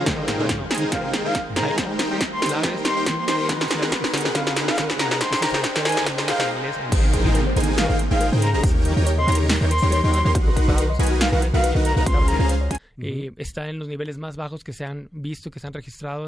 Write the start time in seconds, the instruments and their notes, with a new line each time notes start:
Already playing: riser
0.04 grand piano G#3 G4 A#4 C5, supersaw synth D#4 G#4 A#4 C5 G5, kick, snare, closed hi-hat
0.28 snare, closed hi-hat
0.39 808-style bass G#1, supersaw synth D#4 G#4 A#4 C5 G5
0.49 kick, snare, closed hi-hat
0.70 grand piano G#3 G4 A#4 C5, supersaw synth D#4 G#4 A#4 C5 G#5, snare, closed hi-hat
0.75 closed hi-hat
0.78 closed hi-hat
0.90 grand piano G#3 G4 A#4 C5, supersaw synth D#4 G#4 A#4 C5 G5, soft synth lead F5, kick, snare, closed hi-hat
1.04 soft synth lead F5
1.13 snare, closed hi-hat
1.25 808-style bass G#2, supersaw synth D#4 G#4 A#4 C5 G5, soft synth lead F5
1.35 kick, snare, closed hi-hat
1.55 808-style bass G#2, grand piano G#3 G4 A#4 C5, supersaw synth D#4 G#4 A#4 C5 G#5, soft synth lead A#5, snare, closed hi-hat
1.68 soft synth lead A#5
1.76 808-style bass D#2, grand piano G3 G4 A#4, supersaw synth D#4 G4 A#4 C5 G5, kick, snare, closed hi-hat
1.80 grand piano C5
1.99 snare, closed hi-hat
2.11 808-style bass D#2, supersaw synth D#4 G4 A#4 C5 G5
2.21 kick, snare, closed hi-hat
2.33 soft synth lead C6
2.41 808-style bass D#2, grand piano G3 G4 A#4 C5, supersaw synth D#4 G4 A#4 C5 G5, snare, closed hi-hat
2.46 closed hi-hat
2.49 closed hi-hat
2.62 808-style bass D#2, grand piano G3 G4 A#4, supersaw synth D#4 G4 A#4 C5 G5, kick, snare, closed hi-hat
2.66 grand piano C5
2.85 soft synth lead C6, snare, closed hi-hat
2.97 808-style bass D#2, supersaw synth D#4 G4 A#4 C5 G5
3.06 soft synth lead C6, kick, snare, closed hi-hat
3.18 soft synth lead C6
3.27 808-style bass D#2, grand piano G3 G4 A#4 C5, supersaw synth D#4 G4 A#4 C5 G5, soft synth lead C6, snare, closed hi-hat
3.40 soft synth lead C6
3.48 grand piano G#3 F#4 A#4, supersaw synth D#4 G#4 B4 F#5, kick, snare, closed hi-hat
3.52 grand piano B4
3.61 snare
3.71 snare, closed hi-hat
3.82 supersaw synth D#4 G#4 A#4 B4 F#5, snare
3.90 grand piano G#3 F#4 A#4, kick, snare, closed hi-hat
3.94 grand piano B4
4.04 snare
4.14 snare, closed hi-hat
4.17 closed hi-hat
4.21 closed hi-hat
4.25 supersaw synth D#4 G#4 A#4 B4 F#5, snare
4.33 grand piano G#3 F#4 A#4 B4, supersaw synth D#4, soft synth lead F5, kick, snare, closed hi-hat
4.47 soft synth lead F5, snare
4.56 snare, closed hi-hat
4.68 supersaw synth D#4 G#4 A#4 B4 F#5, soft synth lead F5, snare
4.76 grand piano G#3 F#4 A#4 B4, supersaw synth D#4 G#4 A#4 B4 F#5, kick, snare, closed hi-hat
4.90 snare
4.99 soft synth lead A#5, snare, closed hi-hat
5.11 supersaw synth D#4 G#4 A#4 B4 F#5, soft synth lead A#5, snare
5.19 grand piano G#3 G4 A#4, supersaw synth D#4, soft synth lead C6, kick, snare, closed hi-hat
5.23 grand piano C5
5.32 snare
5.40 808-style bass C#2, grand piano G#3 G4 A#4, supersaw synth D#4 G#4 A#4 C5 G5, soft synth lead A#5, snare, closed hi-hat
5.44 grand piano C5
5.54 soft synth lead A#5, snare
5.62 grand piano G#3 G4 A#4 C5, supersaw synth D#4 G#4 A#4 C5 G5, kick, snare, closed hi-hat
5.76 snare
5.83 grand piano G#3 G4 A#4 C5, supersaw synth D#4 G#4 A#4 C5 G5, soft synth lead G#5, snare, closed hi-hat
5.89 closed hi-hat
5.92 closed hi-hat
5.97 snare
6.04 grand piano G#3 G4 A#4 C5, supersaw synth G5, kick, snare, closed hi-hat, swell
6.18 snare
6.26 grand piano G#3 G4 A#4, supersaw synth D#4 G#4 A#4 C5 G5, soft synth lead F5, snare, closed hi-hat
6.30 grand piano C5
6.40 snare
6.92 808-style bass G#1, supersaw synth D#4 G#4 A#4 C5 G5, synth arpeggio sound G4, kick, closed hi-hat, crash, downlifter
7.13 synth arpeggio sound G#4, kick, closed hi-hat
7.25 808-style bass G#1, supersaw synth D#4 G#4 A#4 C5 G5
7.35 synth arpeggio sound A#4, closed hi-hat
7.47 synth arpeggio sound C5
7.56 808-style bass G#1, supersaw synth D#4 G#4 A#4 C5 G#5, closed hi-hat
7.60 closed hi-hat
7.64 closed hi-hat
7.68 synth arpeggio sound G4
7.78 synth arpeggio sound G4, soft synth lead F5, snare, closed hi-hat
7.89 808-style bass G#1, supersaw synth D#4 G#4 A#4 C5 G5, soft synth lead F5
7.99 synth arpeggio sound G#4, closed hi-hat
8.11 808-style bass G#1, supersaw synth D#4 G#4 A#4 C5 G5, soft synth lead F5
8.21 synth arpeggio sound A#4, closed hi-hat
8.32 808-style bass G#2, supersaw synth D#4 G#4 A#4 C5 G5, synth arpeggio sound C5
8.42 soft synth lead A#5, closed hi-hat
8.54 808-style bass G#1, supersaw synth D#4 G#4 A#4 C5 A#5, synth arpeggio sound G4, soft synth lead A#5
8.63 808-style bass D#2, supersaw synth D#4 G4 A#4 C#5 G5, synth arpeggio sound G4, kick, closed hi-hat
8.85 synth arpeggio sound A#4, closed hi-hat
8.97 808-style bass D#2, supersaw synth D#4 G4 A#4 C#5 G5
9.06 synth arpeggio sound C#5, closed hi-hat
9.18 synth arpeggio sound D#5, soft synth lead C6
9.28 808-style bass D#2, supersaw synth D#4 G4 A#4 C#5 A#5, closed hi-hat
9.32 closed hi-hat
9.35 closed hi-hat
9.39 synth arpeggio sound G4
9.49 synth arpeggio sound G4, snare, closed hi-hat
9.61 808-style bass D#2, supersaw synth D#4 G4 A#4 C#5 G5
9.71 synth arpeggio sound A#4, soft synth lead C6, closed hi-hat
9.82 808-style bass D#2, supersaw synth D#4 G4 A#4 C#5 G5
9.92 synth arpeggio sound C#5, soft synth lead C6, closed hi-hat
10.04 808-style bass D#2, supersaw synth D#4 G4 A#4 C#5 G5, synth arpeggio sound D#5, soft synth lead C6
10.14 soft synth lead C6, closed hi-hat
10.25 808-style bass D#2, supersaw synth D#4 G4 A#4 C#5 C6, synth arpeggio sound G4, soft synth lead C6
10.35 808-style bass B1, supersaw synth D#4 F#4 A#4 B4 F#5, synth arpeggio sound F#4, kick, closed hi-hat
10.56 synth arpeggio sound A#4, kick, closed hi-hat
10.68 808-style bass B1, supersaw synth D#4 F#4 A#4 B4 F#5
10.78 synth arpeggio sound B4, closed hi-hat
10.90 synth arpeggio sound D#5
10.99 808-style bass B1, supersaw synth D#4 F#4 A#4 B4 G#5, closed hi-hat
11.03 closed hi-hat
11.07 closed hi-hat
11.11 synth arpeggio sound F#4
11.21 synth arpeggio sound F#4, soft synth lead F5, snare, closed hi-hat
11.32 808-style bass B1, supersaw synth D#4 F#4 A#4 B4 F#5, soft synth lead F5
11.42 synth arpeggio sound A#4, closed hi-hat
11.54 808-style bass B1, supersaw synth D#4 F#4 A#4 B4 F#5, soft synth lead F5
11.64 synth arpeggio sound B4, closed hi-hat
11.75 808-style bass B1, supersaw synth D#4 F#4 A#4 B4 F#5, synth arpeggio sound D#5
11.85 soft synth lead A#5, closed hi-hat
11.97 808-style bass B1, supersaw synth D#4 F#4 A#4 B4 A#5, synth arpeggio sound F#4, soft synth lead A#5
12.06 808-style bass C#2, supersaw synth C#4 F4 G#4 C5 F5, synth arpeggio sound F4, soft synth lead C6, kick, closed hi-hat
12.28 synth arpeggio sound G#4, soft synth lead A#5, closed hi-hat
12.39 808-style bass C#2, supersaw synth C#4 F4 G#4 C5 F5, soft synth lead A#5
12.49 synth arpeggio sound C5, closed hi-hat
12.61 synth arpeggio sound C#5
12.70 808-style bass C#2, supersaw synth C#4 F4 G#4 C5 G#5, soft synth lead G#5, kick, closed hi-hat
12.75 closed hi-hat